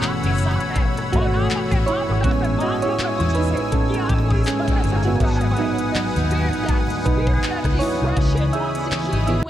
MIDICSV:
0, 0, Header, 1, 8, 480
1, 0, Start_track
1, 0, Tempo, 740741
1, 1452, Time_signature, 4, 2, 24, 8
1, 6110, End_track
2, 0, Start_track
2, 0, Title_t, "Accordion"
2, 0, Program_c, 0, 21
2, 0, Note_on_c, 0, 73, 77
2, 0, Note_on_c, 0, 78, 70
2, 0, Note_on_c, 0, 83, 71
2, 0, Note_on_c, 0, 88, 87
2, 1424, Note_off_c, 0, 83, 0
2, 1431, Note_off_c, 0, 73, 0
2, 1431, Note_off_c, 0, 78, 0
2, 1454, Note_on_c, 0, 73, 84
2, 1454, Note_on_c, 0, 80, 77
2, 3346, Note_off_c, 0, 88, 0
2, 3354, Note_off_c, 0, 73, 0
2, 3372, Note_on_c, 0, 71, 79
2, 3372, Note_on_c, 0, 78, 73
2, 3372, Note_on_c, 0, 87, 88
2, 5267, Note_off_c, 0, 80, 0
2, 5272, Note_off_c, 0, 71, 0
2, 5273, Note_off_c, 0, 78, 0
2, 5291, Note_on_c, 0, 80, 77
2, 5292, Note_on_c, 0, 73, 81
2, 5292, Note_on_c, 0, 83, 76
2, 6110, Note_off_c, 0, 73, 0
2, 6110, Note_off_c, 0, 80, 0
2, 6110, Note_off_c, 0, 83, 0
2, 6110, Note_off_c, 0, 87, 0
2, 6110, End_track
3, 0, Start_track
3, 0, Title_t, "Synth keys"
3, 0, Program_c, 1, 88
3, 0, Control_c, 1, 64, 127
3, 0, Note_on_c, 1, 52, 54
3, 0, Note_on_c, 1, 57, 64
3, 0, Note_on_c, 1, 59, 67
3, 0, Note_on_c, 1, 61, 64
3, 0, Note_on_c, 1, 66, 86
3, 0, Note_on_c, 1, 68, 85
3, 464, Note_off_c, 1, 66, 0
3, 471, Note_off_c, 1, 57, 0
3, 728, Note_on_c, 1, 66, 97
3, 742, Note_on_c, 1, 57, 70
3, 1184, Note_off_c, 1, 66, 0
3, 1191, Note_off_c, 1, 57, 0
3, 1207, Note_on_c, 1, 73, 105
3, 1223, Note_on_c, 1, 64, 76
3, 1454, Note_on_c, 1, 56, 55
3, 1458, Note_off_c, 1, 59, 0
3, 1458, Note_on_c, 1, 59, 53
3, 1459, Control_c, 1, 64, 0
3, 1460, Note_off_c, 1, 52, 0
3, 1461, Note_off_c, 1, 68, 0
3, 1462, Note_off_c, 1, 61, 0
3, 1462, Note_on_c, 1, 61, 63
3, 1590, Control_c, 1, 64, 127
3, 1671, Note_off_c, 1, 64, 0
3, 1690, Note_on_c, 1, 75, 102
3, 1704, Note_off_c, 1, 73, 0
3, 1704, Note_on_c, 1, 66, 88
3, 1787, Note_off_c, 1, 56, 0
3, 1788, Note_off_c, 1, 59, 0
3, 1790, Note_off_c, 1, 61, 0
3, 1828, Note_off_c, 1, 66, 0
3, 1829, Note_on_c, 1, 73, 106
3, 1834, Note_off_c, 1, 75, 0
3, 1843, Note_on_c, 1, 64, 83
3, 2154, Note_off_c, 1, 64, 0
3, 2170, Note_on_c, 1, 71, 92
3, 2181, Note_off_c, 1, 73, 0
3, 2184, Note_on_c, 1, 63, 69
3, 2401, Note_off_c, 1, 63, 0
3, 2409, Note_on_c, 1, 69, 96
3, 2418, Note_off_c, 1, 71, 0
3, 2423, Note_on_c, 1, 61, 76
3, 2864, Note_off_c, 1, 69, 0
3, 2871, Note_off_c, 1, 61, 0
3, 2891, Note_on_c, 1, 68, 88
3, 2904, Note_on_c, 1, 61, 67
3, 3195, Note_off_c, 1, 68, 0
3, 3202, Note_off_c, 1, 61, 0
3, 3215, Note_on_c, 1, 68, 61
3, 3269, Note_off_c, 1, 68, 0
3, 3271, Note_on_c, 1, 66, 79
3, 3284, Note_on_c, 1, 59, 65
3, 3381, Control_c, 1, 64, 0
3, 3484, Control_c, 1, 64, 127
3, 3611, Note_off_c, 1, 59, 0
3, 3615, Note_on_c, 1, 54, 56
3, 3618, Note_on_c, 1, 59, 53
3, 3623, Note_on_c, 1, 63, 67
3, 4205, Note_off_c, 1, 66, 0
3, 4307, Note_off_c, 1, 54, 0
3, 4309, Note_off_c, 1, 59, 0
3, 4311, Note_off_c, 1, 63, 0
3, 4570, Note_on_c, 1, 71, 95
3, 4583, Note_on_c, 1, 63, 69
3, 5025, Note_off_c, 1, 71, 0
3, 5031, Note_off_c, 1, 63, 0
3, 5048, Note_on_c, 1, 73, 99
3, 5061, Note_on_c, 1, 64, 77
3, 5301, Control_c, 1, 64, 0
3, 5422, Control_c, 1, 64, 127
3, 5504, Note_off_c, 1, 73, 0
3, 5510, Note_off_c, 1, 64, 0
3, 5526, Note_on_c, 1, 76, 112
3, 5541, Note_on_c, 1, 68, 84
3, 5990, Note_off_c, 1, 68, 0
3, 5998, Note_off_c, 1, 76, 0
3, 6006, Note_on_c, 1, 76, 103
3, 6012, Note_on_c, 1, 52, 55
3, 6015, Note_on_c, 1, 59, 52
3, 6019, Note_on_c, 1, 51, 59
3, 6021, Note_on_c, 1, 68, 82
3, 6110, Note_off_c, 1, 51, 0
3, 6110, Note_off_c, 1, 52, 0
3, 6110, Note_off_c, 1, 59, 0
3, 6110, Note_off_c, 1, 68, 0
3, 6110, Note_off_c, 1, 76, 0
3, 6110, End_track
4, 0, Start_track
4, 0, Title_t, "Clean electric guitar"
4, 0, Program_c, 2, 27
4, 0, Note_on_c, 2, 47, 93
4, 0, Note_on_c, 2, 57, 59
4, 0, Note_on_c, 2, 61, 65
4, 15, Note_on_c, 2, 52, 68
4, 149, Note_off_c, 2, 61, 0
4, 151, Note_on_c, 2, 61, 75
4, 251, Note_off_c, 2, 52, 0
4, 253, Note_on_c, 2, 52, 66
4, 390, Note_off_c, 2, 61, 0
4, 393, Note_on_c, 2, 61, 71
4, 486, Note_off_c, 2, 47, 0
4, 494, Note_on_c, 2, 47, 82
4, 629, Note_off_c, 2, 52, 0
4, 632, Note_on_c, 2, 52, 62
4, 731, Note_off_c, 2, 61, 0
4, 733, Note_on_c, 2, 61, 72
4, 869, Note_off_c, 2, 57, 0
4, 872, Note_on_c, 2, 57, 63
4, 971, Note_off_c, 2, 52, 0
4, 973, Note_on_c, 2, 52, 69
4, 1109, Note_off_c, 2, 61, 0
4, 1112, Note_on_c, 2, 61, 67
4, 1210, Note_off_c, 2, 52, 0
4, 1213, Note_on_c, 2, 52, 61
4, 1349, Note_off_c, 2, 61, 0
4, 1352, Note_on_c, 2, 61, 64
4, 1451, Note_on_c, 2, 45, 84
4, 1453, Note_off_c, 2, 47, 0
4, 1587, Note_off_c, 2, 52, 0
4, 1590, Note_on_c, 2, 56, 63
4, 1609, Note_off_c, 2, 57, 0
4, 1688, Note_off_c, 2, 61, 0
4, 1691, Note_on_c, 2, 64, 70
4, 1831, Note_on_c, 2, 61, 66
4, 1930, Note_off_c, 2, 56, 0
4, 1932, Note_on_c, 2, 56, 74
4, 2063, Note_off_c, 2, 64, 0
4, 2071, Note_on_c, 2, 64, 70
4, 2170, Note_off_c, 2, 56, 0
4, 2173, Note_on_c, 2, 56, 62
4, 2304, Note_off_c, 2, 64, 0
4, 2311, Note_on_c, 2, 64, 69
4, 2404, Note_off_c, 2, 45, 0
4, 2412, Note_on_c, 2, 45, 86
4, 2548, Note_off_c, 2, 56, 0
4, 2551, Note_on_c, 2, 56, 58
4, 2644, Note_off_c, 2, 64, 0
4, 2652, Note_on_c, 2, 64, 68
4, 2783, Note_off_c, 2, 61, 0
4, 2791, Note_on_c, 2, 61, 62
4, 2889, Note_off_c, 2, 56, 0
4, 2892, Note_on_c, 2, 56, 71
4, 3023, Note_off_c, 2, 64, 0
4, 3031, Note_on_c, 2, 64, 65
4, 3129, Note_off_c, 2, 56, 0
4, 3131, Note_on_c, 2, 56, 60
4, 3262, Note_off_c, 2, 64, 0
4, 3270, Note_on_c, 2, 64, 62
4, 3368, Note_off_c, 2, 45, 0
4, 3370, Note_on_c, 2, 44, 91
4, 3427, Note_off_c, 2, 61, 0
4, 3427, Note_off_c, 2, 64, 0
4, 3508, Note_off_c, 2, 56, 0
4, 3510, Note_on_c, 2, 54, 61
4, 3611, Note_on_c, 2, 63, 67
4, 3753, Note_on_c, 2, 59, 58
4, 3845, Note_off_c, 2, 54, 0
4, 3853, Note_on_c, 2, 54, 73
4, 3989, Note_off_c, 2, 63, 0
4, 3992, Note_on_c, 2, 63, 67
4, 4085, Note_off_c, 2, 54, 0
4, 4092, Note_on_c, 2, 54, 65
4, 4229, Note_off_c, 2, 63, 0
4, 4231, Note_on_c, 2, 63, 68
4, 4324, Note_off_c, 2, 44, 0
4, 4332, Note_on_c, 2, 44, 84
4, 4464, Note_off_c, 2, 54, 0
4, 4472, Note_on_c, 2, 54, 60
4, 4569, Note_off_c, 2, 63, 0
4, 4572, Note_on_c, 2, 63, 71
4, 4709, Note_off_c, 2, 59, 0
4, 4712, Note_on_c, 2, 59, 63
4, 4805, Note_off_c, 2, 54, 0
4, 4812, Note_on_c, 2, 54, 65
4, 4949, Note_off_c, 2, 63, 0
4, 4952, Note_on_c, 2, 63, 66
4, 5044, Note_off_c, 2, 54, 0
4, 5052, Note_on_c, 2, 54, 57
4, 5188, Note_off_c, 2, 63, 0
4, 5190, Note_on_c, 2, 63, 63
4, 5291, Note_on_c, 2, 49, 89
4, 5347, Note_off_c, 2, 44, 0
4, 5347, Note_off_c, 2, 54, 0
4, 5429, Note_on_c, 2, 52, 58
4, 5449, Note_off_c, 2, 63, 0
4, 5531, Note_on_c, 2, 63, 67
4, 5668, Note_off_c, 2, 59, 0
4, 5670, Note_on_c, 2, 59, 63
4, 5768, Note_off_c, 2, 52, 0
4, 5771, Note_on_c, 2, 52, 74
4, 5903, Note_off_c, 2, 63, 0
4, 5910, Note_on_c, 2, 63, 74
4, 6007, Note_off_c, 2, 52, 0
4, 6009, Note_on_c, 2, 52, 66
4, 6110, Note_off_c, 2, 49, 0
4, 6110, Note_off_c, 2, 52, 0
4, 6110, Note_off_c, 2, 59, 0
4, 6110, Note_off_c, 2, 63, 0
4, 6110, End_track
5, 0, Start_track
5, 0, Title_t, "Fingered electric bass"
5, 0, Program_c, 3, 33
5, 151, Note_on_c, 3, 30, 96
5, 359, Note_off_c, 3, 30, 0
5, 733, Note_on_c, 3, 32, 102
5, 940, Note_off_c, 3, 32, 0
5, 1112, Note_on_c, 3, 33, 86
5, 1198, Note_off_c, 3, 33, 0
5, 1353, Note_on_c, 3, 32, 84
5, 1439, Note_off_c, 3, 32, 0
5, 1452, Note_on_c, 3, 33, 101
5, 1659, Note_off_c, 3, 33, 0
5, 2072, Note_on_c, 3, 40, 91
5, 2279, Note_off_c, 3, 40, 0
5, 2653, Note_on_c, 3, 33, 97
5, 2860, Note_off_c, 3, 33, 0
5, 3133, Note_on_c, 3, 31, 96
5, 3340, Note_off_c, 3, 31, 0
5, 3372, Note_on_c, 3, 32, 101
5, 3579, Note_off_c, 3, 32, 0
5, 3992, Note_on_c, 3, 39, 94
5, 4199, Note_off_c, 3, 39, 0
5, 4574, Note_on_c, 3, 35, 93
5, 4780, Note_off_c, 3, 35, 0
5, 4952, Note_on_c, 3, 37, 92
5, 5039, Note_off_c, 3, 37, 0
5, 5193, Note_on_c, 3, 36, 84
5, 5279, Note_off_c, 3, 36, 0
5, 5293, Note_on_c, 3, 37, 105
5, 5500, Note_off_c, 3, 37, 0
5, 5913, Note_on_c, 3, 32, 89
5, 6110, Note_off_c, 3, 32, 0
5, 6110, End_track
6, 0, Start_track
6, 0, Title_t, "Downlifter"
6, 0, Program_c, 4, 103
6, 0, Note_on_c, 4, 60, 78
6, 1451, Note_off_c, 4, 60, 0
6, 6110, End_track
7, 0, Start_track
7, 0, Title_t, "Muted fingered electric bass strokes"
7, 12, Note_on_c, 9, 29, 45
7, 77, Note_off_c, 9, 29, 0
7, 974, Note_on_c, 9, 29, 50
7, 1039, Note_off_c, 9, 29, 0
7, 1932, Note_on_c, 9, 29, 47
7, 1997, Note_off_c, 9, 29, 0
7, 3852, Note_on_c, 9, 29, 44
7, 3917, Note_off_c, 9, 29, 0
7, 4812, Note_on_c, 9, 29, 48
7, 4877, Note_off_c, 9, 29, 0
7, 5773, Note_on_c, 9, 29, 49
7, 5838, Note_off_c, 9, 29, 0
7, 6110, End_track
8, 0, Start_track
8, 0, Title_t, "Drums"
8, 17, Note_on_c, 9, 39, 124
8, 17, Note_on_c, 9, 42, 57
8, 82, Note_off_c, 9, 39, 0
8, 82, Note_off_c, 9, 42, 0
8, 152, Note_on_c, 9, 42, 62
8, 217, Note_off_c, 9, 42, 0
8, 248, Note_on_c, 9, 42, 81
8, 313, Note_off_c, 9, 42, 0
8, 391, Note_on_c, 9, 42, 54
8, 456, Note_off_c, 9, 42, 0
8, 490, Note_on_c, 9, 42, 93
8, 492, Note_on_c, 9, 36, 98
8, 555, Note_off_c, 9, 42, 0
8, 556, Note_off_c, 9, 36, 0
8, 631, Note_on_c, 9, 42, 52
8, 638, Note_on_c, 9, 37, 61
8, 696, Note_off_c, 9, 42, 0
8, 703, Note_off_c, 9, 37, 0
8, 732, Note_on_c, 9, 36, 92
8, 734, Note_on_c, 9, 42, 70
8, 797, Note_off_c, 9, 36, 0
8, 798, Note_off_c, 9, 42, 0
8, 976, Note_on_c, 9, 39, 119
8, 978, Note_on_c, 9, 42, 72
8, 1041, Note_off_c, 9, 39, 0
8, 1043, Note_off_c, 9, 42, 0
8, 1111, Note_on_c, 9, 36, 90
8, 1115, Note_on_c, 9, 42, 59
8, 1176, Note_off_c, 9, 36, 0
8, 1180, Note_off_c, 9, 42, 0
8, 1216, Note_on_c, 9, 42, 61
8, 1281, Note_off_c, 9, 42, 0
8, 1452, Note_on_c, 9, 36, 115
8, 1453, Note_on_c, 9, 42, 68
8, 1516, Note_off_c, 9, 36, 0
8, 1518, Note_off_c, 9, 42, 0
8, 1584, Note_on_c, 9, 42, 48
8, 1649, Note_off_c, 9, 42, 0
8, 1687, Note_on_c, 9, 42, 58
8, 1752, Note_off_c, 9, 42, 0
8, 1829, Note_on_c, 9, 42, 85
8, 1894, Note_off_c, 9, 42, 0
8, 1939, Note_on_c, 9, 42, 57
8, 1940, Note_on_c, 9, 39, 121
8, 2004, Note_off_c, 9, 42, 0
8, 2005, Note_off_c, 9, 39, 0
8, 2074, Note_on_c, 9, 42, 64
8, 2139, Note_off_c, 9, 42, 0
8, 2169, Note_on_c, 9, 42, 81
8, 2234, Note_off_c, 9, 42, 0
8, 2314, Note_on_c, 9, 42, 55
8, 2379, Note_off_c, 9, 42, 0
8, 2411, Note_on_c, 9, 42, 93
8, 2412, Note_on_c, 9, 36, 100
8, 2476, Note_off_c, 9, 42, 0
8, 2477, Note_off_c, 9, 36, 0
8, 2553, Note_on_c, 9, 42, 52
8, 2560, Note_on_c, 9, 37, 58
8, 2617, Note_off_c, 9, 42, 0
8, 2625, Note_off_c, 9, 37, 0
8, 2653, Note_on_c, 9, 36, 96
8, 2655, Note_on_c, 9, 42, 70
8, 2718, Note_off_c, 9, 36, 0
8, 2720, Note_off_c, 9, 42, 0
8, 2790, Note_on_c, 9, 36, 92
8, 2854, Note_off_c, 9, 36, 0
8, 2896, Note_on_c, 9, 39, 111
8, 2898, Note_on_c, 9, 42, 69
8, 2961, Note_off_c, 9, 39, 0
8, 2963, Note_off_c, 9, 42, 0
8, 3031, Note_on_c, 9, 36, 93
8, 3034, Note_on_c, 9, 42, 57
8, 3095, Note_off_c, 9, 36, 0
8, 3099, Note_off_c, 9, 42, 0
8, 3135, Note_on_c, 9, 42, 66
8, 3199, Note_off_c, 9, 42, 0
8, 3371, Note_on_c, 9, 36, 122
8, 3371, Note_on_c, 9, 42, 65
8, 3436, Note_off_c, 9, 36, 0
8, 3436, Note_off_c, 9, 42, 0
8, 3505, Note_on_c, 9, 42, 49
8, 3570, Note_off_c, 9, 42, 0
8, 3607, Note_on_c, 9, 42, 59
8, 3672, Note_off_c, 9, 42, 0
8, 3748, Note_on_c, 9, 42, 84
8, 3813, Note_off_c, 9, 42, 0
8, 3858, Note_on_c, 9, 42, 58
8, 3859, Note_on_c, 9, 39, 119
8, 3923, Note_off_c, 9, 39, 0
8, 3923, Note_off_c, 9, 42, 0
8, 3993, Note_on_c, 9, 42, 63
8, 4058, Note_off_c, 9, 42, 0
8, 4088, Note_on_c, 9, 42, 81
8, 4153, Note_off_c, 9, 42, 0
8, 4233, Note_on_c, 9, 42, 56
8, 4297, Note_off_c, 9, 42, 0
8, 4332, Note_on_c, 9, 36, 100
8, 4332, Note_on_c, 9, 42, 91
8, 4396, Note_off_c, 9, 42, 0
8, 4397, Note_off_c, 9, 36, 0
8, 4473, Note_on_c, 9, 42, 51
8, 4538, Note_off_c, 9, 42, 0
8, 4573, Note_on_c, 9, 36, 97
8, 4575, Note_on_c, 9, 42, 69
8, 4638, Note_off_c, 9, 36, 0
8, 4640, Note_off_c, 9, 42, 0
8, 4710, Note_on_c, 9, 36, 101
8, 4775, Note_off_c, 9, 36, 0
8, 4819, Note_on_c, 9, 39, 117
8, 4820, Note_on_c, 9, 42, 67
8, 4883, Note_off_c, 9, 39, 0
8, 4885, Note_off_c, 9, 42, 0
8, 4952, Note_on_c, 9, 36, 86
8, 4957, Note_on_c, 9, 42, 54
8, 4958, Note_on_c, 9, 37, 92
8, 5016, Note_off_c, 9, 36, 0
8, 5022, Note_off_c, 9, 37, 0
8, 5022, Note_off_c, 9, 42, 0
8, 5056, Note_on_c, 9, 46, 71
8, 5121, Note_off_c, 9, 46, 0
8, 5292, Note_on_c, 9, 36, 120
8, 5293, Note_on_c, 9, 42, 71
8, 5357, Note_off_c, 9, 36, 0
8, 5358, Note_off_c, 9, 42, 0
8, 5426, Note_on_c, 9, 42, 49
8, 5491, Note_off_c, 9, 42, 0
8, 5529, Note_on_c, 9, 42, 61
8, 5594, Note_off_c, 9, 42, 0
8, 5670, Note_on_c, 9, 42, 87
8, 5735, Note_off_c, 9, 42, 0
8, 5779, Note_on_c, 9, 39, 122
8, 5779, Note_on_c, 9, 42, 58
8, 5843, Note_off_c, 9, 42, 0
8, 5844, Note_off_c, 9, 39, 0
8, 5914, Note_on_c, 9, 42, 65
8, 5978, Note_off_c, 9, 42, 0
8, 6010, Note_on_c, 9, 42, 79
8, 6075, Note_off_c, 9, 42, 0
8, 6110, End_track
0, 0, End_of_file